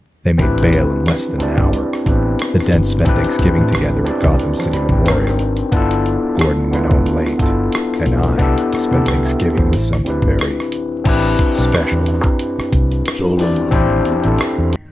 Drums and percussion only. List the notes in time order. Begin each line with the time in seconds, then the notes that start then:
0.39 kick, closed hi-hat
0.58 closed hi-hat
0.73 closed hi-hat
1.06 cross-stick, closed hi-hat
1.40 closed hi-hat
1.58 kick
1.73 closed hi-hat
1.93 cross-stick
2.06 kick, closed hi-hat
2.39 cross-stick, closed hi-hat
2.60 cross-stick
2.72 closed hi-hat
2.90 closed hi-hat
3.06 kick, closed hi-hat
3.24 closed hi-hat
3.39 kick, closed hi-hat
3.73 cross-stick, closed hi-hat
4.07 closed hi-hat
4.24 kick
4.39 closed hi-hat
4.60 cross-stick
4.73 closed hi-hat
4.89 kick
5.06 cross-stick, closed hi-hat
5.27 cross-stick
5.39 closed hi-hat
5.57 closed hi-hat
5.72 kick, closed hi-hat
5.91 closed hi-hat
6.06 closed hi-hat
6.39 cross-stick, closed hi-hat
6.73 closed hi-hat
6.91 kick
7.06 closed hi-hat
7.26 cross-stick
7.39 kick, closed hi-hat
7.72 cross-stick, closed hi-hat
7.94 cross-stick
8.06 closed hi-hat
8.23 closed hi-hat
8.39 kick, closed hi-hat
8.58 closed hi-hat
8.73 cross-stick, closed hi-hat
9.06 cross-stick, closed hi-hat
9.40 closed hi-hat
9.58 kick
9.73 closed hi-hat
9.93 cross-stick
10.06 closed hi-hat
10.22 kick
10.39 cross-stick, closed hi-hat
10.60 cross-stick
10.72 closed hi-hat
11.05 kick, closed hi-hat, crash
11.39 kick, closed hi-hat
11.57 closed hi-hat
11.72 cross-stick, closed hi-hat
12.06 closed hi-hat
12.23 kick, closed hi-hat
12.39 closed hi-hat
12.60 cross-stick
12.73 kick, closed hi-hat
12.92 closed hi-hat
13.06 cross-stick, closed hi-hat
13.39 open hi-hat
13.56 closed hi-hat
13.72 kick, closed hi-hat
14.05 closed hi-hat
14.24 closed hi-hat
14.38 cross-stick, closed hi-hat
14.73 closed hi-hat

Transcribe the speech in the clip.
They made bail in less than an hour. The Dents spent Thanksgiving together at Gotham City Memorial. Gordon went home late, and I spent Thanksgiving with someone very special. Solomon Grundy.